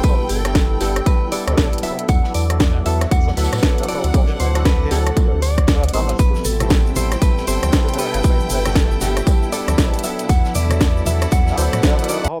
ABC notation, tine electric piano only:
X:1
M:4/4
L:1/16
Q:"Swing 16ths" 1/4=117
K:G
V:1 name="Tine electric piano"
[G,B,DEA]3 [G,B,DEA]3 [G,B,DEA] z [G,B,DEA]2 [G,B,DEA]2 [G,B,DEA]2 [F,B,DEA]2- | [F,B,DEA]3 [F,B,DEA]3 [F,B,DEA] z [F,B,DEA]2 [F,B,DEA]2 [F,B,DEA]2 [F,CDEA]2- | [F,CDEA]3 [F,CDEA]3 [F,CDEA] z [F,CDEA]2 z4 [G,B,CEA]2- | [G,B,CEA]3 [G,B,CEA]3 [G,B,CEA] z [G,B,CEA]2 [G,B,CEA]2 [G,B,CEA]2 [G,B,DEA]2- |
[G,B,DEA]3 [G,B,DEA]3 [G,B,DEA] z [G,B,DEA]2 [G,B,DEA]2 [G,B,EA]2 [F,B,DEA]2- | [F,B,DEA]3 [F,B,DEA]3 [F,B,DEA] z [F,B,DEA]2 [F,B,DEA]2 [F,B,DEA]2 [F,CDEA]2 |]